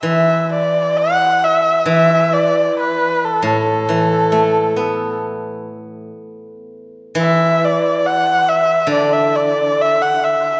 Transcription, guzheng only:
X:1
M:4/4
L:1/16
Q:1/4=68
K:none
V:1 name="Guzheng" clef=bass
E,8 E,6- E, A,,- | A,, E,2 A,2 B,8 z3 | E,8 D,8 |]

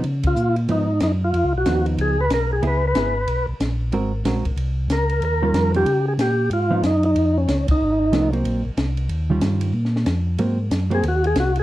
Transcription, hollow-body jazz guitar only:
X:1
M:4/4
L:1/8
Q:"Swing" 1/4=186
K:Db
V:1 name="Hollow-body jazz guitar"
z4 [F,_CE] z3 | z2 [F,_CE]3 z3 | [_C_FA] z [CFA] z4 z | [A,CGB] z [A,CGB] z4 z |
z [E,=G,DF]2 [E,G,DF] z4 | z [F,_CE] z6 | z2 [F,=A,_C] [G,B,=C]2 z3 | z [E,=G,DF]3 z4 |
[G,B,C] z2 [G,B,C] z4 |]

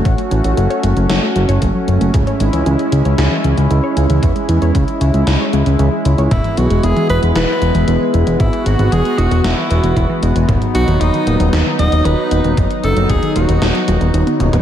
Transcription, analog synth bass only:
X:1
M:4/4
L:1/16
Q:1/4=115
K:C#m
V:1 name="Analog synth bass" clef=bass
A,,, z A,,, A,,, F,,, z F,,, F,,, F,,, z F,,, F,,, F,,, z F,,, F,,, | C,, z G,,, C,, C,, z C,, C,, C,, z C,, C,, C,, z C,, C,, | E,, z E,, E,, C,, z C,, C,, C,, z C,, C,, C,, z C,, C,, | E,,, z B,,, E,,, E,,, z E,,, E,,, E,,, z E,,, E,,, E,,, z E,,, E,,, |
G,,, z G,,, G,,, E,,, z E,,, E,,, E,,, z E,,, E,,, E,,, z E,,, E,,, | D,,, z B,,, D,,, D,,, z D,,, D,,, D,,, z D,,, D,,, D,,, z D,,, D,,, | F,,, z F,,, F,,, D,,, z D,,, D,,, D,,, z D,,, D,,, D,,, z D,,, D,,, |]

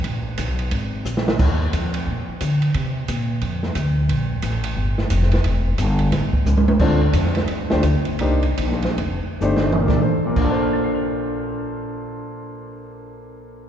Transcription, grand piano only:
X:1
M:4/4
L:1/8
Q:"Swing" 1/4=178
K:Bb
V:1 name="Grand piano"
z8 | z8 | z8 | z8 |
z8 | [CDFAc] z4 [A,DFGc] z2 | [B,DEGc] z4 z [A,DEGc] z | [B,,B,DAc] z [B,,B,DAcfac'f'a'c''f'']6- |
[B,,B,DAcfac'f'a'c''f'']8 |]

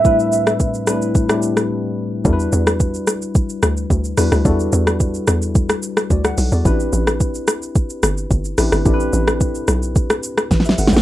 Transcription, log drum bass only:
X:1
M:4/4
L:1/16
Q:1/4=109
K:Em
V:1 name="Log drum bass" clef=bass
z16 | E,,2 E,,4 z4 D,,2 D,,2 E,, D,, | E,,2 E,,4 E,,4 z2 D,,2 B,,, E,, | A,,,2 A,,,4 z4 G,,,2 G,,,2 A,,, G,,, |
A,,,2 A,,,4 B,,,4 z2 A,,,2 G,,, A,,, |]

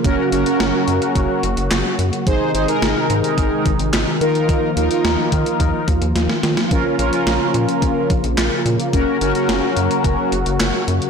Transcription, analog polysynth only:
X:1
M:4/4
L:1/16
Q:1/4=108
K:Gblyd
V:1 name="Analog polysynth"
[DGB]2 [DGB] [DGB]6- [DGB] z6 | [EAc]2 [EAc] [EAB]6- [EAB] z4 [EFB]2- | [EFB]2 [EFB] [EFB]6- [EFB] z6 | [DFB]2 [DFB] [DFB]6- [DFB] z6 |
[DGB]2 [DGB] [DGB]6- [DGB] z6 |]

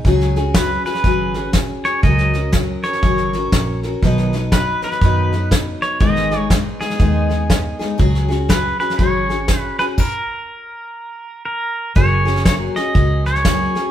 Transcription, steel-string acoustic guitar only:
X:1
M:4/4
L:1/8
Q:"Swing" 1/4=121
K:F#mix
V:1 name="Steel-string acoustic guitar"
[C,F,CFG] [CFG] [F,CFG] [CFG] [C,F,CFG] [CFG]2 [CFG] | [C,F,CFA] [CFA] [F,CFA] [CFA] [C,F,CFA] [CFA]2 [CFA] | [B,,D,F,B,DB] [F,B,DB] [F,B,DB] [F,B,DB] [B,,D,F,B,DB] [F,B,DB]3 | [G,,D,G,B,DG] [G,B,DG] [G,B,DG] [G,B,DG] [G,,D,G,B,DG] [G,B,DG]2 [G,B,DG] |
[C,F,CFG] [CFG] [F,CFG] [CFG] [C,F,CFG] [CFG]2 [CFG] | z8 | [F,A,CFG] [CFG] [F,A,CFG] [CFG] [A,CFG]2 [F,A,CFG] [CFG] |]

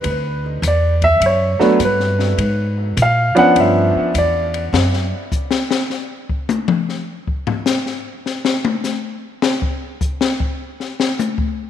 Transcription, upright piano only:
X:1
M:4/4
L:1/16
Q:"Swing" 1/4=102
K:Glyd
V:1 name="Upright piano"
B2 z2 d2 e2 c4 B4- | B2 z2 =f2 ^f2 e4 d3 z | z16 | z16 |
z16 |]
V:2 name="Upright piano"
z8 z2 [F,A,B,D]2 z4 | z6 [=F,B,CD]6 z4 | z16 | z16 |
z16 |]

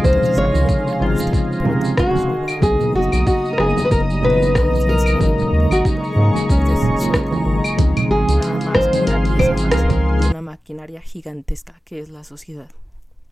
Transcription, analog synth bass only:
X:1
M:4/4
L:1/16
Q:"Swing 16ths" 1/4=93
K:Db
V:1 name="Analog synth bass" clef=bass
D,, z A,,, D,, z2 A,,, z8 z | _C,, z G,,, C,, z2 G,,, z G,,,4 C,,4 | A,,, z E,, A,,, z2 A,, z D,,2 E,,, z3 A,,, z | D,, z A,,, D,, z2 A,,, z A,,,4 D,,4 |]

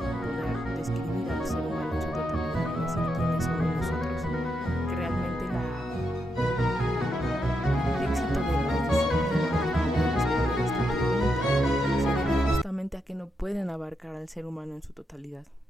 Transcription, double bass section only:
X:1
M:3/4
L:1/8
Q:1/4=143
K:F#
V:1 name="Double bass section" clef=bass
A,,, A,,, A,,, A,,, A,,, A,,, | [K:B] D,, D,, D,, D,, D,, D,, | E,,, E,,, E,,, E,,, E,,, E,,, | D,,2 D,,2 E,,,2 |
F,,,2 B,,,2 F,,,2 | B,,, B,,, B,,, B,,, B,,, B,,, | C,, C,, C,, C,, C,, C,, | D,, D,, D,, D,, D,, D,, |
B,,, B,,, B,,, B,,, B,,, B,,, | C,,2 C,,2 C,,2 |]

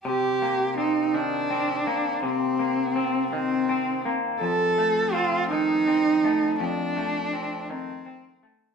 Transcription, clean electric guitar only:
X:1
M:6/8
L:1/8
Q:3/8=55
K:Cdor
V:1 name="Clean electric guitar"
C, B, C E, C B, | C, B, C E, C B, | F,, A, C E, C A, | F,, A, C E, C A, |]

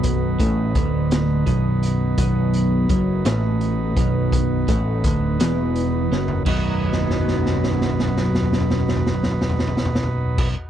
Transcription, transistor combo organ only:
X:1
M:6/8
L:1/8
Q:3/8=56
K:Bmix
V:1 name="Transistor combo organ"
[F,B,DB]6- | [F,B,DB]6- | [F,B,DB]6 | [F,B,DB]6- |
[F,B,DB]4- [F,B,DB] z |]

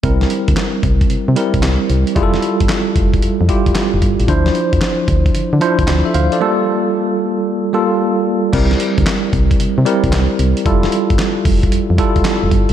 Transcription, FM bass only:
X:1
M:4/4
L:1/16
Q:"Swing 16ths" 1/4=113
K:Cmix
V:1 name="FM bass" clef=bass
C,,2 z D,, z2 C,,2 C, C, z C,, C,, z C,, z | F,,,2 z G,,, z2 F,,,2 F,, F,, z F,,, z F,,, G,,, A,,, | D,,2 z F,, z2 D,,2 D, D, z D,, D,, z D,, z | z16 |
C,,2 z D,, z2 C,,2 C, C, z C,, C,, z C,, z | F,,,2 z G,,, z2 F,,,2 F,, F,, z F,,, z F,,, G,,, z |]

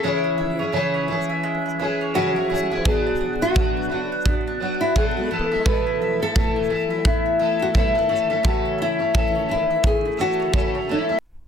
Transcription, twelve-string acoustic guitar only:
X:1
M:4/4
L:1/16
Q:"Swing 16ths" 1/4=86
K:A
V:1 name="Twelve-string acoustic guitar"
[C,E,CEG]3 [CEG] [C,E,CEG]2 [E,CEG]4 [E,CEG]2 [C,E,CEG] [CEG] [E,CEG] [CEG] | [B,,F,B,DF]3 [B,DF] [B,,F,B,DF]2 [F,B,DF]4 [F,B,DF]2 [B,,F,B,DF] [B,DF] [E,A,EA] [A,EA] | [B,,E,A,EA]3 [A,EA] [B,,E,A,EA]2 [E,A,EA]4 [E,A,EA]2 [B,,E,A,EA] [A,EA] [E,A,CA] [A,CA] | [C,E,A,CA]3 [A,CA] [C,E,A,CA]2 [E,A,C]4 [E,A,CA]2 [C,E,A,CA] [A,CA] [E,A,CA] [A,CA] |]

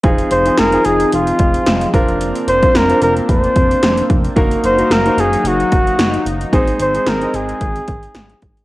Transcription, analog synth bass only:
X:1
M:4/4
L:1/8
Q:"Swing 16ths" 1/4=111
K:Fphr
V:1 name="Analog synth bass" clef=bass
F,,, F,,, F,,, F,,, F,,, F,,, F,,, F,,,- | F,,, F,,, F,,, F,,, F,,, F,,, F,,, F,,, | G,,, G,,, G,,, G,,, G,,, G,,, G,,, G,,, | A,,, A,,, A,,, A,,, A,,, A,,, A,,, A,,, |]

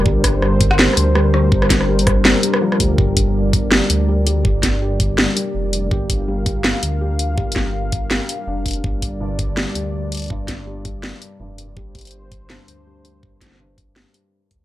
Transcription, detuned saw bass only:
X:1
M:4/4
L:1/8
Q:"Swing 16ths" 1/4=164
K:Gm
V:1 name="Detuned saw bass" clef=bass
G,,,4 z D,,3 | G,,,4 z3 D,, | G,,,4 z D,,3 | G,,,4 z2 F,,,2 |
G,,,4 z D,,3 | G,,,4 z2 F,,,2 | G,,,4 z D,,3 | G,,,4 z2 F,,,2 |
G,,,4 z D,,3 | G,,,4 z3 D,, |]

